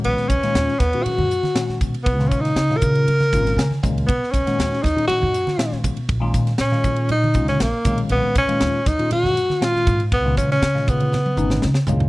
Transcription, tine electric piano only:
X:1
M:4/4
L:1/16
Q:1/4=119
K:Blyd
V:1 name="Tine electric piano" clef=bass
[A,,D,G,CF]2 z [A,,D,G,CE]2 z2 [A,,D,G,CF]3 z2 [A,,D,G,CF]3 z | z [A,,D,G,CE]2 z2 [A,,D,G,CE]3 z2 [A,,D,G,CE]2 g2 [A,,D,G,CEe]2 | z3 [A,,D,G,CF]2 z2 [A,,D,G,CD]3 z2 [A,,D,G,CE]3 z | z [A,,D,G,CE]2 z2 [A,,D,G,CE]3 z2 [A,,D,G,CE]2 z2 [A,,D,G,CE]2- |
[A,,D,G,CE]2 z [A,,D,G,CE]2 z2 [A,,D,G,CE]3 z2 [A,,D,G,CE]3 z | z [A,,D,G,CE]2 z2 [A,,D,G,CE]3 z2 [A,,D,G,CD]2 z2 [A,,D,G,CE]2 |]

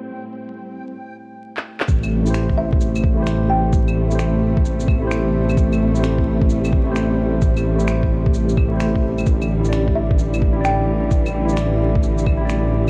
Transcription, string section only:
X:1
M:4/4
L:1/8
Q:"Swing 16ths" 1/4=130
K:Am
V:1 name="String section" clef=bass
[A,,G,C]4 z4 | [C,G,A,]8- | [C,G,A,]8- | [C,G,A,]8- |
[C,G,A,]8 | [D,E,]8- | [D,E,]8 |]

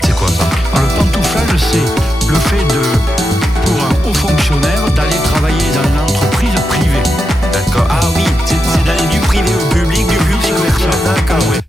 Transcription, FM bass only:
X:1
M:4/4
L:1/16
Q:"Swing 16ths" 1/4=124
K:Amix
V:1 name="FM bass" clef=bass
E,, z E,, E,, z4 E,, z2 D,, z2 A,, z | A,,, z A,,, A,,, z4 A,,, z2 G,, z2 A,, z | D,, z D,, D,, z4 D,, z2 A,,, z2 G,,, z | G,, z G,, G,, z4 G,, z D,, z4 G,,, |
E,, z E,, E,, z4 E,, z2 D,, z2 A,, z | A,,, z A,,, A,,, z4 A,,, z2 G,, z2 A,, z |]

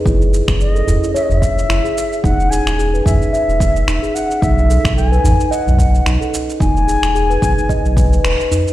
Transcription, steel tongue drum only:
X:1
M:4/4
L:1/16
Q:"Swing 16ths" 1/4=110
K:E
V:1 name="Steel tongue drum"
E2 G2 G A E E c4 E G3 | D2 G2 G B D D e4 D G3 | D2 A2 A B D D d4 D A3 | D2 G2 G B D D d z B B B B D z |]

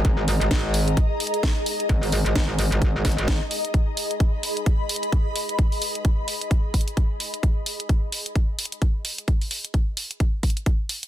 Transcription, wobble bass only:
X:1
M:4/4
L:1/16
Q:"Swing 16ths" 1/4=130
K:G#m
V:1 name="Wobble bass" clef=bass
G,,,3 G,,, G,,,4 z8 | G,,,3 G,,, G,,,3 G,,,3 G,,, G,,,2 z3 | z16 | z16 |
z16 | z16 |]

